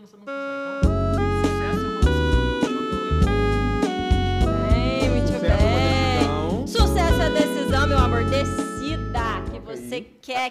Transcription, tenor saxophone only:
0.27 0.88 C#4 medium
0.87 1.19 E4 medium
1.18 1.77 G#4 loud
1.76 2.04 A4 medium
2.06 2.68 B4 medium
2.67 3.24 A4 medium
3.26 3.88 G#4 loud
3.87 4.44 F#4 medium
4.46 5.05 E4 medium
5.04 5.65 D4 medium
5.64 5.94 E4 medium
5.92 6.51 G#4 medium
7.11 7.72 B4 medium
7.70 9.78 A4 medium

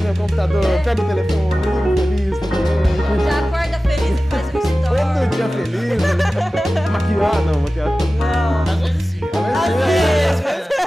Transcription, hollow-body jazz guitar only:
0.32 0.50 A#4 medium
0.50 0.62 C#5 medium
0.65 0.77 D#5 loud
0.98 1.16 G#4 medium
1.16 1.59 A#4 loud
1.66 1.85 G#4 medium
1.85 2.15 F#4 medium
2.32 2.51 A#4 medium
2.52 2.94 C5 loud
2.99 3.18 A#4 medium
3.18 3.49 G#4 medium
3.86 3.98 C#5 medium
4.01 4.50 A#4 medium
4.55 4.66 G#4 loud
4.68 5.17 C5 loud
5.22 5.33 A4 medium
6.54 6.69 C#5 loud
6.69 7.21 A#4 loud
7.21 7.33 G#4 loud
7.36 7.84 A#4 loud
7.86 7.99 G#4 medium
9.22 9.34 A#4 loud
9.36 9.85 G#4 medium
9.88 10.00 F#4 loud
10.02 10.44 A4 medium

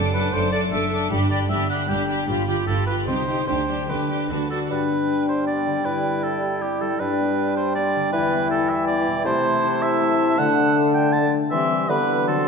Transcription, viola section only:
0.00 0.13 D4 soft
0.15 0.33 D4 soft
0.34 0.52 D4 soft
0.53 0.71 D4 soft
0.72 0.91 D4 soft
0.92 1.10 D4 soft
1.11 1.30 D4 soft
1.31 1.49 D4 soft
1.50 1.68 D4 soft
1.69 1.88 D4 soft
1.89 2.08 D4 soft
2.09 2.28 D4 soft
2.28 2.47 F4 soft
2.48 2.66 F4 soft
2.67 2.86 F4 soft
2.87 3.07 F4 soft
3.07 3.27 D#4 soft
3.28 3.48 D#4 soft
3.48 3.67 D4 soft
3.69 3.89 D4 soft
3.90 4.09 D4 soft
4.10 4.29 D4 soft
4.30 4.49 D4 soft
4.51 4.70 D4 soft

